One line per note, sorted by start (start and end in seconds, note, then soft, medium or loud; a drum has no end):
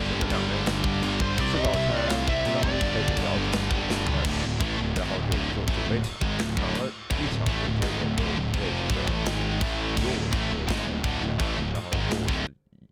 0.00 0.11 G1 loud
0.00 0.30 G2 loud
0.00 0.30 D3 loud
0.00 0.32 G3 loud
0.13 0.29 G1 medium
0.21 kick loud
0.30 0.47 G1 medium
0.30 0.47 G2 medium
0.30 0.48 D3 medium
0.30 0.49 G3 medium
0.30 kick medium
0.30 china medium
0.48 0.65 G1 loud
0.48 0.65 G2 medium
0.48 0.66 D3 medium
0.48 0.67 G3 medium
0.66 0.83 G1 loud
0.66 1.01 G2 medium
0.66 1.02 D3 loud
0.66 1.03 G3 loud
0.66 snare loud
0.66 china medium
0.83 1.00 G1 medium
0.83 1.00 G2 medium
0.83 1.01 D3 medium
0.83 1.04 G3 medium
0.83 kick medium
1.02 1.19 G1 loud
1.02 1.19 G2 medium
1.02 1.19 D3 loud
1.02 1.20 G3 loud
1.02 china medium
1.20 1.36 G1 medium
1.20 1.37 G2 loud
1.20 1.37 D3 medium
1.20 1.38 G3 loud
1.20 1.39 C5 medium
1.20 kick medium
1.38 1.54 C2 loud
1.38 1.72 C3 loud
1.38 1.73 G3 loud
1.38 1.73 C4 loud
1.38 1.54 D5 loud
1.38 kick loud
1.38 china medium
1.55 1.72 C2 medium
1.55 2.08 E5 loud
1.65 kick medium
1.73 1.90 C2 medium
1.73 1.91 C3 medium
1.73 1.92 G3 medium
1.73 1.91 C4 medium
1.73 kick medium
1.73 china medium
1.92 2.08 C2 loud
1.92 2.09 C3 medium
1.92 2.09 G3 loud
1.92 2.10 C4 medium
2.09 2.43 C2 loud
2.09 2.45 C3 loud
2.09 2.45 G3 medium
2.09 2.45 C4 loud
2.09 2.28 F5 loud
2.09 snare loud
2.09 china medium
2.27 2.44 C3 medium
2.27 2.45 G3 medium
2.27 2.44 C4 medium
2.27 2.63 E5 loud
2.27 kick medium
2.45 2.62 A#2 medium
2.45 2.62 C3 medium
2.45 2.63 G3 medium
2.45 2.63 C4 loud
2.45 china medium
2.63 2.79 F1 medium
2.63 2.81 C3 medium
2.63 2.81 G3 loud
2.63 2.81 C4 loud
2.63 3.13 D5 medium
2.63 kick loud
2.81 2.97 G1 loud
2.81 3.16 G2 loud
2.81 3.17 D3 loud
2.81 3.17 G3 loud
2.81 kick loud
2.81 china medium
3.00 3.16 G1 medium
3.08 kick loud
3.17 3.33 G1 medium
3.17 3.34 G2 medium
3.17 3.34 D3 medium
3.17 3.35 G3 medium
3.17 kick medium
3.17 china medium
3.35 3.52 G1 loud
3.35 3.51 G2 medium
3.35 3.52 D3 medium
3.35 3.52 G3 medium
3.52 3.70 G1 medium
3.52 3.88 G2 medium
3.52 3.89 D3 medium
3.52 3.89 G3 loud
3.52 snare loud
3.52 china medium
3.70 3.87 G1 loud
3.70 3.87 G2 medium
3.70 3.88 D3 medium
3.70 3.88 G3 medium
3.70 kick medium
3.89 4.06 G1 medium
3.89 4.06 G2 medium
3.89 4.07 D3 medium
3.89 4.07 G3 loud
3.89 snare medium
4.07 4.24 C#2 medium
4.07 4.24 G2 medium
4.07 4.24 D3 loud
4.07 4.24 G3 loud
4.07 floor tom medium
4.25 4.42 D1 medium
4.25 4.42 D2 loud
4.25 4.42 A2 loud
4.25 4.43 D3 loud
4.25 kick loud
4.25 crash loud
4.25 china medium
4.43 4.60 D1 medium
4.43 4.58 D2 medium
4.43 4.58 A2 medium
4.60 4.77 A1 medium
4.60 4.78 A2 medium
4.60 4.78 E3 medium
4.60 4.79 A3 loud
4.60 kick loud
4.60 china medium
4.79 4.96 D1 medium
4.79 4.93 D2 medium
4.79 4.93 A2 medium
4.96 5.13 G#1 loud
4.96 5.14 G#2 medium
4.96 5.14 D#3 loud
4.96 5.14 G#3 loud
4.96 kick medium
4.96 snare loud
4.96 china medium
5.15 5.32 D1 medium
5.15 5.29 D2 medium
5.15 5.29 A2 medium
5.32 5.49 D1 loud
5.32 5.50 D2 medium
5.32 5.50 A2 loud
5.32 5.51 D3 loud
5.32 kick loud
5.32 china medium
5.50 5.67 D1 medium
5.50 5.65 D2 medium
5.50 5.65 A2 medium
5.68 5.85 A1 medium
5.68 5.85 A2 medium
5.68 5.86 E3 loud
5.68 5.86 A3 loud
5.68 kick loud
5.68 china medium
5.86 6.03 D1 medium
5.86 6.00 D2 medium
5.86 6.01 A2 medium
6.04 china medium
6.21 6.38 G#1 medium
6.21 6.39 G#2 medium
6.21 6.39 D#3 loud
6.21 6.39 G#3 loud
6.21 kick loud
6.39 6.56 D1 medium
6.39 6.54 D2 medium
6.39 6.54 A2 medium
6.39 snare loud
6.39 china medium
6.57 6.74 D1 loud
6.57 6.75 D2 medium
6.57 6.75 A2 loud
6.57 6.76 D3 loud
6.57 kick loud
6.75 china medium
7.11 7.28 D1 loud
7.11 7.28 D2 loud
7.11 7.28 A2 loud
7.11 7.29 D3 loud
7.11 kick loud
7.11 china medium
7.29 7.46 D1 medium
7.29 7.44 D2 medium
7.29 7.44 A2 medium
7.46 7.63 A1 medium
7.46 7.64 A2 medium
7.46 7.65 E3 medium
7.46 7.65 A3 loud
7.46 kick loud
7.46 china medium
7.66 7.82 D1 medium
7.66 7.80 D2 medium
7.66 7.80 A2 medium
7.82 7.99 G#1 loud
7.82 8.01 G#2 loud
7.82 8.01 D#3 medium
7.82 8.01 G#3 loud
7.82 kick medium
7.82 snare medium
7.82 china medium
8.01 8.17 D1 medium
8.01 8.16 D2 medium
8.01 8.16 A2 medium
8.18 8.35 D1 loud
8.18 8.36 D2 medium
8.18 8.36 A2 loud
8.18 8.36 D3 loud
8.18 kick loud
8.18 china medium
8.36 8.53 D1 medium
8.36 8.51 D2 medium
8.36 8.52 A2 medium
8.54 8.87 F1 medium
8.54 8.90 F2 loud
8.54 8.90 C3 loud
8.54 8.90 F3 loud
8.54 kick loud
8.54 china medium
8.90 9.06 D1 medium
8.90 9.08 D2 medium
8.90 9.07 A2 loud
8.90 9.08 D3 medium
8.90 kick loud
8.90 china medium
9.08 9.24 A1 loud
9.08 9.25 A2 medium
9.08 9.26 E3 medium
9.08 9.26 A3 loud
9.08 kick loud
9.25 9.59 G#1 loud
9.25 9.61 G#2 medium
9.25 9.61 D#3 loud
9.25 9.61 G#3 loud
9.25 snare loud
9.25 china medium
9.61 9.95 A1 medium
9.61 9.96 A2 loud
9.61 9.97 E3 medium
9.61 9.97 A3 loud
9.61 kick loud
9.61 china medium
9.97 10.14 D1 loud
9.97 10.14 D2 loud
9.97 10.14 A2 loud
9.97 10.15 D3 loud
9.97 kick loud
9.97 crash loud
9.97 china medium
10.14 10.31 D1 medium
10.14 10.30 D2 medium
10.14 10.30 A2 medium
10.32 10.49 A1 medium
10.32 10.50 A2 medium
10.32 10.50 E3 loud
10.32 10.50 A3 medium
10.32 kick loud
10.32 china medium
10.50 10.67 D1 medium
10.50 10.65 D2 medium
10.50 10.65 A2 medium
10.68 10.85 G#1 loud
10.68 10.86 G#2 medium
10.68 10.86 D#3 loud
10.68 10.86 G#3 loud
10.68 kick medium
10.68 snare loud
10.68 china medium
10.87 11.03 D1 medium
10.87 11.01 D2 medium
10.87 11.01 A2 medium
11.04 11.20 D1 loud
11.04 11.21 D2 loud
11.04 11.22 A2 loud
11.04 11.22 D3 loud
11.04 kick loud
11.04 china medium
11.21 11.38 D1 medium
11.21 11.36 D2 medium
11.21 11.37 A2 medium
11.40 11.56 A1 loud
11.40 11.57 A2 loud
11.40 11.57 E3 loud
11.40 11.57 A3 loud
11.40 kick loud
11.40 china medium
11.57 11.74 D1 medium
11.57 11.72 D2 medium
11.57 11.72 A2 medium
11.75 china medium
11.93 12.09 G#1 loud
11.93 12.10 G#2 loud
11.93 12.11 D#3 medium
11.93 12.11 G#3 loud
11.93 kick loud
12.10 12.27 D1 medium
12.10 12.25 D2 medium
12.10 12.26 A2 medium
12.10 snare loud
12.10 china medium
12.28 12.45 D1 loud
12.28 12.46 D2 medium
12.28 12.46 A2 loud
12.28 12.46 D3 loud
12.28 kick medium